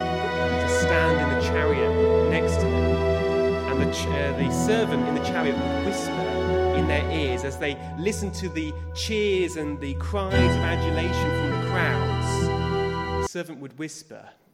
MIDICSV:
0, 0, Header, 1, 12, 480
1, 0, Start_track
1, 0, Key_signature, 1, "minor"
1, 0, Tempo, 594059
1, 1144, Time_signature, 5, 2, 24, 8
1, 10719, End_track
2, 0, Start_track
2, 0, Title_t, "Violin section"
2, 0, Program_c, 0, 48
2, 8346, Note_on_c, 0, 83, 23
2, 8827, Note_on_c, 0, 89, 25
2, 10719, Note_off_c, 0, 83, 0
2, 10719, Note_off_c, 0, 89, 0
2, 10719, End_track
3, 0, Start_track
3, 0, Title_t, "Violin section"
3, 0, Program_c, 1, 48
3, 0, Note_on_c, 1, 78, 44
3, 1115, Note_off_c, 1, 78, 0
3, 1145, Note_on_c, 1, 76, 51
3, 3512, Note_off_c, 1, 76, 0
3, 3538, Note_on_c, 1, 78, 49
3, 5909, Note_off_c, 1, 78, 0
3, 8344, Note_on_c, 1, 83, 40
3, 10712, Note_off_c, 1, 83, 0
3, 10719, End_track
4, 0, Start_track
4, 0, Title_t, "Ambient pad"
4, 0, Program_c, 2, 92
4, 0, Note_on_c, 2, 71, 46
4, 0, Note_on_c, 2, 75, 42
4, 0, Note_on_c, 2, 83, 43
4, 1141, Note_off_c, 2, 83, 0
4, 1149, Note_off_c, 2, 75, 0
4, 1149, Note_on_c, 2, 76, 45
4, 1151, Note_on_c, 2, 83, 44
4, 3515, Note_off_c, 2, 83, 0
4, 3538, Note_on_c, 2, 78, 46
4, 3540, Note_on_c, 2, 81, 46
4, 3542, Note_on_c, 2, 73, 45
4, 3547, Note_off_c, 2, 76, 0
4, 3548, Note_off_c, 2, 71, 0
4, 5941, Note_off_c, 2, 78, 0
4, 5942, Note_off_c, 2, 81, 0
4, 5943, Note_off_c, 2, 73, 0
4, 8344, Note_on_c, 2, 71, 55
4, 8346, Note_on_c, 2, 67, 54
4, 8347, Note_on_c, 2, 83, 54
4, 10712, Note_off_c, 2, 71, 0
4, 10713, Note_off_c, 2, 67, 0
4, 10713, Note_off_c, 2, 83, 0
4, 10719, End_track
5, 0, Start_track
5, 0, Title_t, "Vibraphone"
5, 0, Program_c, 3, 11
5, 0, Control_c, 3, 64, 127
5, 0, Note_on_c, 3, 64, 25
5, 0, Note_on_c, 3, 71, 40
5, 0, Note_on_c, 3, 78, 31
5, 899, Note_on_c, 3, 81, 33
5, 1108, Note_off_c, 3, 78, 0
5, 1159, Control_c, 3, 64, 0
5, 1160, Note_off_c, 3, 71, 0
5, 1166, Note_off_c, 3, 64, 0
5, 1290, Control_c, 3, 64, 127
5, 2309, Note_off_c, 3, 81, 0
5, 3539, Note_on_c, 3, 66, 29
5, 3543, Note_on_c, 3, 78, 36
5, 3561, Control_c, 3, 64, 0
5, 3670, Control_c, 3, 64, 127
5, 4949, Note_off_c, 3, 66, 0
5, 4951, Note_off_c, 3, 78, 0
5, 5960, Control_c, 3, 64, 0
5, 6115, Control_c, 3, 64, 127
5, 8360, Control_c, 3, 64, 0
5, 8507, Control_c, 3, 64, 127
5, 8589, Note_on_c, 3, 78, 22
5, 8592, Note_on_c, 3, 67, 21
5, 9994, Note_off_c, 3, 78, 0
5, 9996, Note_off_c, 3, 67, 0
5, 10719, End_track
6, 0, Start_track
6, 0, Title_t, "Violin section"
6, 0, Program_c, 4, 48
6, 0, Note_on_c, 4, 71, 46
6, 0, Note_on_c, 4, 75, 50
6, 1111, Note_off_c, 4, 75, 0
6, 1144, Note_on_c, 4, 76, 50
6, 3512, Note_off_c, 4, 76, 0
6, 3513, Note_off_c, 4, 71, 0
6, 3545, Note_on_c, 4, 69, 51
6, 3546, Note_on_c, 4, 73, 52
6, 5912, Note_off_c, 4, 69, 0
6, 5913, Note_off_c, 4, 73, 0
6, 8346, Note_on_c, 4, 79, 41
6, 10713, Note_off_c, 4, 79, 0
6, 10719, End_track
7, 0, Start_track
7, 0, Title_t, "Clarinet"
7, 0, Program_c, 5, 71
7, 8348, Note_on_c, 5, 71, 52
7, 9308, Note_on_c, 5, 69, 44
7, 9320, Note_off_c, 5, 71, 0
7, 9782, Note_on_c, 5, 67, 49
7, 9794, Note_off_c, 5, 69, 0
7, 10263, Note_off_c, 5, 67, 0
7, 10269, Note_on_c, 5, 67, 45
7, 10719, Note_off_c, 5, 67, 0
7, 10719, End_track
8, 0, Start_track
8, 0, Title_t, "Viola section"
8, 0, Program_c, 6, 48
8, 0, Note_on_c, 6, 66, 64
8, 184, Note_off_c, 6, 66, 0
8, 186, Note_on_c, 6, 71, 73
8, 1144, Note_on_c, 6, 69, 68
8, 1145, Note_off_c, 6, 71, 0
8, 2085, Note_off_c, 6, 69, 0
8, 2113, Note_on_c, 6, 67, 66
8, 3285, Note_off_c, 6, 67, 0
8, 3546, Note_on_c, 6, 59, 62
8, 4473, Note_off_c, 6, 59, 0
8, 4510, Note_on_c, 6, 61, 47
8, 4984, Note_on_c, 6, 66, 58
8, 4987, Note_off_c, 6, 61, 0
8, 5944, Note_off_c, 6, 66, 0
8, 8341, Note_on_c, 6, 64, 39
8, 10710, Note_off_c, 6, 64, 0
8, 10719, End_track
9, 0, Start_track
9, 0, Title_t, "Cello section"
9, 0, Program_c, 7, 48
9, 0, Note_on_c, 7, 40, 51
9, 82, Note_off_c, 7, 40, 0
9, 177, Note_on_c, 7, 52, 36
9, 323, Note_off_c, 7, 52, 0
9, 417, Note_on_c, 7, 40, 38
9, 563, Note_off_c, 7, 40, 0
9, 655, Note_on_c, 7, 40, 56
9, 802, Note_off_c, 7, 40, 0
9, 904, Note_on_c, 7, 52, 36
9, 1048, Note_off_c, 7, 52, 0
9, 1145, Note_on_c, 7, 40, 56
9, 1288, Note_off_c, 7, 40, 0
9, 1385, Note_on_c, 7, 40, 40
9, 1529, Note_off_c, 7, 40, 0
9, 1626, Note_on_c, 7, 40, 41
9, 1769, Note_off_c, 7, 40, 0
9, 1864, Note_on_c, 7, 40, 54
9, 2008, Note_off_c, 7, 40, 0
9, 2105, Note_on_c, 7, 40, 41
9, 2249, Note_off_c, 7, 40, 0
9, 2346, Note_on_c, 7, 40, 58
9, 2489, Note_off_c, 7, 40, 0
9, 2589, Note_on_c, 7, 52, 39
9, 2731, Note_off_c, 7, 52, 0
9, 2829, Note_on_c, 7, 40, 36
9, 2972, Note_off_c, 7, 40, 0
9, 3067, Note_on_c, 7, 40, 56
9, 3210, Note_off_c, 7, 40, 0
9, 3307, Note_on_c, 7, 52, 38
9, 3450, Note_off_c, 7, 52, 0
9, 3549, Note_on_c, 7, 40, 53
9, 3692, Note_off_c, 7, 40, 0
9, 3789, Note_on_c, 7, 40, 36
9, 3932, Note_off_c, 7, 40, 0
9, 4025, Note_on_c, 7, 40, 33
9, 4169, Note_off_c, 7, 40, 0
9, 4263, Note_on_c, 7, 40, 48
9, 4408, Note_off_c, 7, 40, 0
9, 4504, Note_on_c, 7, 40, 36
9, 4648, Note_off_c, 7, 40, 0
9, 4742, Note_on_c, 7, 40, 44
9, 4887, Note_off_c, 7, 40, 0
9, 4990, Note_on_c, 7, 52, 31
9, 5133, Note_off_c, 7, 52, 0
9, 5226, Note_on_c, 7, 40, 29
9, 5369, Note_off_c, 7, 40, 0
9, 5461, Note_on_c, 7, 40, 39
9, 5606, Note_off_c, 7, 40, 0
9, 5700, Note_on_c, 7, 52, 26
9, 5845, Note_off_c, 7, 52, 0
9, 8349, Note_on_c, 7, 40, 54
9, 8492, Note_off_c, 7, 40, 0
9, 8584, Note_on_c, 7, 52, 28
9, 8728, Note_off_c, 7, 52, 0
9, 8826, Note_on_c, 7, 52, 28
9, 8970, Note_off_c, 7, 52, 0
9, 9061, Note_on_c, 7, 52, 27
9, 9206, Note_off_c, 7, 52, 0
9, 9304, Note_on_c, 7, 40, 40
9, 9448, Note_off_c, 7, 40, 0
9, 9535, Note_on_c, 7, 40, 29
9, 9682, Note_off_c, 7, 40, 0
9, 9777, Note_on_c, 7, 52, 30
9, 9923, Note_off_c, 7, 52, 0
9, 10019, Note_on_c, 7, 40, 37
9, 10165, Note_off_c, 7, 40, 0
9, 10268, Note_on_c, 7, 52, 29
9, 10411, Note_off_c, 7, 52, 0
9, 10500, Note_on_c, 7, 52, 26
9, 10645, Note_off_c, 7, 52, 0
9, 10719, End_track
10, 0, Start_track
10, 0, Title_t, "Cello section"
10, 0, Program_c, 8, 48
10, 0, Note_on_c, 8, 40, 42
10, 3511, Note_off_c, 8, 40, 0
10, 3545, Note_on_c, 8, 40, 43
10, 5912, Note_off_c, 8, 40, 0
10, 8341, Note_on_c, 8, 40, 43
10, 10710, Note_off_c, 8, 40, 0
10, 10719, End_track
11, 0, Start_track
11, 0, Title_t, "Synth drone"
11, 0, Program_c, 10, 95
11, 0, Note_on_c, 10, 40, 61
11, 3516, Note_off_c, 10, 40, 0
11, 3551, Note_on_c, 10, 40, 60
11, 8315, Note_off_c, 10, 40, 0
11, 8354, Note_on_c, 10, 40, 57
11, 10717, Note_off_c, 10, 40, 0
11, 10719, End_track
12, 0, Start_track
12, 0, Title_t, "Double bass section"
12, 0, Program_c, 11, 48
12, 3544, Note_on_c, 11, 28, 40
12, 3992, Note_off_c, 11, 28, 0
12, 8343, Note_on_c, 11, 28, 47
12, 10711, Note_off_c, 11, 28, 0
12, 10719, End_track
0, 0, End_of_file